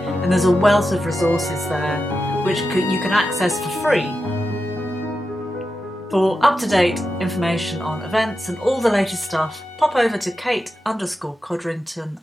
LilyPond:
<<
  \new Staff \with { instrumentName = "Violin" } { \time 3/4 \key fis \major \tempo 4 = 74 cis''4 r8 eis''8 fis''4 | gis''8 ais''4. gis''4 | dis''4 r2 | fis''2.~ |
fis''2. | }
  \new Staff \with { instrumentName = "Grand piano" } { \time 3/4 \key fis \major \tuplet 3/2 { <fis, cis'>8 ais8 cis'8 fis'8 ais'8 cis''8 ais'8 fis'8 cis'8 } | \tuplet 3/2 { gis,8 gis8 b8 dis'8 gis'8 b'8 gis'8 dis'8 b8 } | \tuplet 3/2 { gis,8 gis8 b8 dis'8 gis'8 b'8 gis'8 dis'8 b8 } | <fis, fis ais cis' fis' cis''>2.~ |
<fis, fis ais cis' fis' cis''>2. | }
  \new Staff \with { instrumentName = "Harp" } { \time 3/4 \key fis \major <fis, cis ais cis' fis'>8 ais8 cis'8 fis'8 ais8 cis8 | gis,8 dis8 b8 dis'8 gis8 dis8 | gis,8 gis8 b8 dis'8 gis8 dis8 | <fis, fis ais cis' fis' cis''>2.~ |
<fis, fis ais cis' fis' cis''>2. | }
>>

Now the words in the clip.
and there's a wealth of resources there which you can access for free for up to date information on events and all the latest stuff, pop over to Kate underscore Codrington